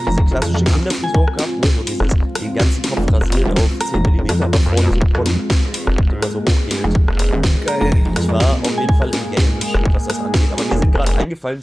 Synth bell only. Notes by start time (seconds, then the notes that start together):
0.07 A#5
1.03 G#5
1.15 G#5
3.81 A#5
3.94 A#5
7.68 A#5
7.81 A#5
8.78 G#5
8.89 G#5